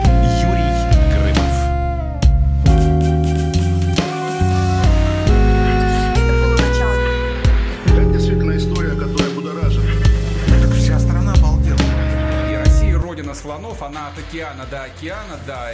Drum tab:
HH |x-xx-x|x-xx-x|x-xx-x|x-xx-x|
SD |---o--|---o--|---o--|---o--|
BD |o-o--o|o----o|o----o|o----o|

HH |x-xx-x|
SD |---o--|
BD |o-o--o|